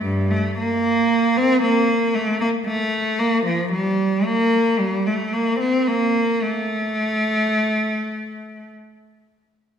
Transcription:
\new Staff \with { instrumentName = "Cello" } { \time 3/4 \key a \phrygian \tempo 4 = 55 g,16 a16 bes8. c'16 bes8 a16 bes16 a8 | bes16 f16 g8 bes8 g16 a16 bes16 c'16 bes8 | a2 r4 | }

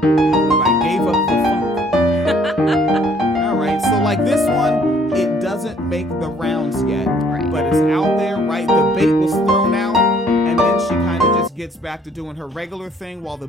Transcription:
<<
  \new Staff \with { instrumentName = "Grand piano" } { \time 2/4 \key ees \major \tempo 4 = 94 r16 aes''16 bes''16 c'''16 bes''16 aes''8 bes''16 | aes''16 g''8 aes''16 d''8 ees''8~ | ees''16 f''16 g''16 aes''16 g''16 f''8 g''16 | g''16 f''8 ees''16 f''16 ees''8. |
d''2~ | d''4 r8. <f' bes' f''>16~ | <f' bes' f''>8 <g' ees'' g''>4 <bes' g'' bes''>8~ | <bes' g'' bes''>8. <c'' c'''>8. <bes' f'' bes''>8~ |
<bes' f'' bes''>8 <d'' bes'' d'''>4 <c'' c'''>8 | }
  \new Staff \with { instrumentName = "Grand piano" } { \clef bass \time 2/4 \key ees \major <ees g'>8 <g ees' bes'>8 bes,8 <g ees' bes'>8 | <bes, d'>8 <aes f' bes'>8 f,8 <aes f' bes'>8 | <ees g'>8 <g ees' bes'>8 bes,8 <g ees' bes'>8 | <aes, c'>8 <bes, d'>8 <d f'>8 <c ees'>8 |
<bes, d'>8 <f bes bes'>8 f,8 <f bes bes'>8 | <bes, d'>8 <c, c>8 <d, d>8 <f, f>8 | ees8 <g bes>8 bes,8 <g bes g'>8 | ees8 <g bes g'>8 bes,8 <g bes g'>8 |
bes,8 <aes bes f'>8 f,8 <aes bes f'>8 | }
>>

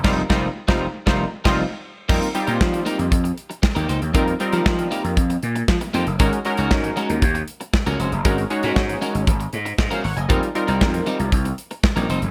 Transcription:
<<
  \new Staff \with { instrumentName = "Analog polysynth" } { \time 4/4 \key f \minor \tempo 4 = 117 << { r1 | r1 | r1 | r1 |
r2. r16 <c'' f''>16 <des'' ges''>16 <ees'' aes''>16~ | <ees'' aes''>16 r2. r8. | } \\ { <g ees' f' c''>8 <g ees' f' c''>8 r16 <g ees' f' c''>8 r16 <g ees' f' c''>8 r16 <g ees' f' c''>8 r8. | <g c' ees' f' bes'>16 r16 <g c' ees' f' g'>4. r2 | <g c' ees' f' bes'>16 r16 <g c' ees' f' bes'>4. r2 | <aes des' ees' ges' bes'>16 r16 <aes des' ees' ges' bes'>4. r2 |
<aes des' ees' ges' bes'>16 r16 <aes des' ees' ges' des''>4. r2 | <g c' ees' f' bes'>16 r16 <g c' ees' f' bes'>4. r2 | } >> }
  \new Staff \with { instrumentName = "Clean electric guitar" } { \time 4/4 \key f \minor <g c' ees' bes'>8 <g c' ees' bes'>8 r16 <g c' ees' bes'>8 r16 <g c' ees' bes'>8 r16 <g c' ees' bes'>8 r8. | <bes ees' g' bes'>16 r8 <bes ees' g' bes'>16 r8 <bes ees' g' bes'>16 r4. <bes ees' g' bes'>16 <bes ees' g' c''>16 r16 | <bes ees' g' bes'>16 r8 <bes ees' g' bes'>16 r8 <bes ees' g' bes'>16 r4. r16 <bes ees' g' c''>16 r16 | <aes des' ges' bes'>16 r8 <aes des' ges' bes'>16 r8 <aes des' ges' bes'>16 r4. <aes des' ges' bes'>16 <aes des' ges' c''>16 r16 |
<aes des' ges' bes'>16 r8 <aes des' ges' bes'>16 r8 <aes des' ges' bes'>16 r4. <aes des' ges' bes'>16 r8 | <g c' ees' bes'>16 r8 <g c' ees' bes'>16 r8 <g c' ees' bes'>16 r4. <g c' ees' bes'>16 <g c' ees' c''>16 r16 | }
  \new Staff \with { instrumentName = "Slap bass" } { \clef bass \time 4/4 \key f \minor f,,8 f,,8 r16 f,,8 r16 f,,8 r16 f,,8 r8. | f,16 r8 bes,16 f8 r16 f,16 f,8 r8. ees,16 des,16 ees,16 | f,8 r16 f16 f8 r16 f,16 f,8 bes,8 f16 r16 f,16 ges,,16 | aes,,16 r8 des,16 aes,8 r16 ees,16 ees,8 r8. des,16 f,,16 ges,,16 |
aes,,8 r16 aes,16 aes,8 r16 aes,,16 aes,,8 aes,8 aes,16 r16 aes,,16 ges,,16 | f,,16 r8 c,16 f,8 r16 c,16 c,8 r8. bes,,16 f,,16 ges,,16 | }
  \new DrumStaff \with { instrumentName = "Drums" } \drummode { \time 4/4 <cymc bd sn>8 <bd sn>8 r16 <bd sn>8. <bd sn>8. <cymc bd sn>16 r4 | <cymc bd>16 hh16 hh16 hh16 <bd sn>16 hh16 hh16 hh16 <hh bd>16 hh16 hh16 hh16 <bd sn>16 hh16 hh16 hh16 | <hh bd>16 hh16 hh16 hh16 <bd sn>16 hh16 hh16 hh16 <hh bd>16 hh16 hh16 hh16 <bd sn>16 hh16 hh16 hh16 | <hh bd>16 hh16 hh16 hh16 <bd sn>16 hh16 hh16 hh16 <hh bd>16 hh16 hh16 hh16 <bd sn>16 hh16 hh16 hh16 |
<hh bd>16 hh16 hh16 hh16 <bd sn>16 hh16 hh16 hh16 <hh bd>16 hh16 hh16 hh16 <bd sn>16 hh16 hho16 hh16 | <hh bd>16 hh16 hh16 hh16 <bd sn>16 hh16 hh16 hh16 <hh bd>16 hh16 hh16 hh16 <bd sn>16 hh16 hh16 hh16 | }
>>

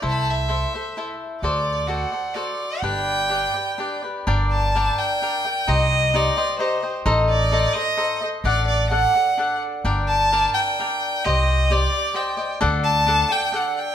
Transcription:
<<
  \new Staff \with { instrumentName = "Violin" } { \time 3/4 \key g \major \tempo 4 = 129 a''32 b''32 a''16 e''4. r4 | d''4 fis''4 d''4 | g''2~ g''8 r8 | \key g \minor r8 a''4 g''4. |
ees''4 d''4 c''8. r16 | r8 d''4 ees''4 r8 | d''8 d''8 fis''4. r8 | r8 a''4 g''4. |
ees''4 d''4 g''8. r16 | r8 a''4 g''8 fis''8 g''8 | }
  \new Staff \with { instrumentName = "Cavaquinho" } { \time 3/4 \key g \major <e' a' c'' e''>4 <e' a' c'' e''>8 <a' c'' e''>8 <e' a' c'' e''>4 | <fis' a' c'' d''>4 <fis' a' c'' d''>8 <a' c'' d''>8 <fis' a' c'' d''>4 | <d' g' b' d''>4 <d' g' b' d''>8 <g' b' d''>8 <d' g' b' d''>8 <g' b' d''>8 | \key g \minor <d' bes' d'' g''>4 <d' bes' d'' g''>4 <d' bes' d'' g''>8 <bes' d'' g''>8 |
<ees' g' c'' ees''>4 <ees' g' c'' ees''>8 <g' c'' ees''>8 <ees' g' c'' ees''>8 <g' c'' ees''>8 | <ees' a' c'' ees''>4 <ees' a' c'' ees''>8 <a' c'' ees''>8 <ees' a' c'' ees''>8 <a' c'' ees''>8 | <d' a' d'' fis''>4 <d' a' d'' fis''>8 <a' d'' fis''>8 <d' a' d'' fis''>4 | <d' bes' d'' g''>4 <d' bes' d'' g''>4 <d' bes' d'' g''>4 |
<g' c'' ees''>4 <g' c'' d''>4 <g' c'' d'' ees''>8 <c'' d'' ees''>8 | <d' a' d'' fis''>4 <d' a' d'' fis''>8 <a' d'' fis''>8 <d' a' d'' fis''>4 | }
  \new Staff \with { instrumentName = "Upright bass" } { \clef bass \time 3/4 \key g \major c,2 r4 | d,2 r4 | g,,2 r4 | \key g \minor g,,2 r4 |
c,2 r4 | a,,2 r4 | a,,2 r4 | g,,2 r4 |
c,2 r4 | d,2 r4 | }
>>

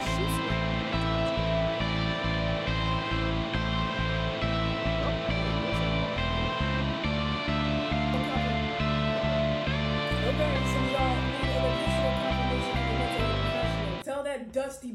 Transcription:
<<
  \new Staff \with { instrumentName = "Overdriven electric guitar" } { \time 4/4 \key a \minor \tempo 4 = 68 c''4 e''4 d''4 c''8. r16 | c''4 e''4 d''4 c''8. r16 | d''8 e''8 f''4 e''4 d''8. r16 | c''4 e''4 g''8 f''8 e''8. r16 | }
  \new Staff \with { instrumentName = "Distorted electric guitar" } { \time 4/4 \key a \minor <a, e a c' e'>8 <a, e a c' e'>8 <a, e a c' e'>8 <a, e a c' e'>8 <a, e a c' e'>8 <a, e a c' e'>8 <a, e a c' e'>8 <a, e a c' e'>8 | <a, e a c' e'>8 <a, e a c' e'>8 <a, e a c' e'>8 <a, e a c' e'>8 <a, e a c' e'>8 <a, e a c' e'>8 <a, e a c' e'>8 <a, e a c' e'>8 | <d a d' f'>8 <d a d' f'>8 <d a d' f'>8 <d a d' f'>8 <d a d' f'>8 <d a d' f'>8 <d a d' f'>8 <d a d' f'>8 | <c e g c' e'>8 <c e g c' e'>8 <c e g c' e'>8 <c e g c' e'>8 <c e g c' e'>8 <c e g c' e'>8 <c e g c' e'>8 <c e g c' e'>8 | }
  \new Staff \with { instrumentName = "Fingered electric bass" } { \clef bass \time 4/4 \key a \minor a,,8 a,,8 a,,8 a,,8 a,,8 a,,8 a,,8 a,,8 | a,,8 a,,8 a,,8 a,,8 a,,8 a,,8 e,,8 cis,8 | d,8 d,8 d,8 d,8 d,8 d,8 d,8 b,,8 | c,8 c,8 c,8 c,8 c,8 c,8 g,,8 a,,8 | }
>>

